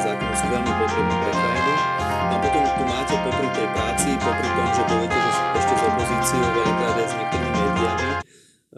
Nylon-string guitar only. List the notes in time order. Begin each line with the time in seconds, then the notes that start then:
Already playing: G2 F3
0.00 C4
0.21 F3
0.45 F4
0.66 F2 F3 G#3 C4 F4
0.89 C4
1.10 F3
1.33 F4
1.54 C3, muted nylon-string guitar stroke
1.77 F4
1.98 G#2
2.21 A#2
2.42 C3 C4
2.66 F4
2.87 F3
3.11 F4
3.32 G2 F4
3.55 F4
3.77 F3
4.00 F4
4.21 F2 G#3
4.45 C4
4.66 F3
4.89 F4
5.12 C3 C4
5.34 F4
5.55 G#2
5.78 A#2
5.99 C3 C4
6.22 C4
6.43 F3
6.65 C4
6.87 muted nylon-string guitar stroke
7.10 C4
7.32 F3
7.55 F4
7.76 F2
7.99 F4